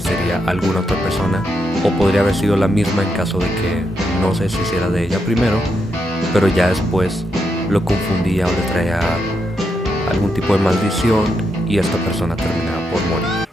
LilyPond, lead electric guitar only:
\new Staff \with { instrumentName = "Lead electric guitar" } { \time 4/4 \key a \minor \tempo 4 = 107 d''16 c''16 a'4 g'8 e'8 d'8 c'4~ | c'4 r2. | r1 | r1 |
c''4 g'4. g'8 a'4 | r1 | }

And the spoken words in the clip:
sería alguna otra persona, o podría haber sido la misma en caso de que no se hiciera de ella primero, pero ya después lo confundía o le traía algún tipo de maldición y esta persona terminaba por morir.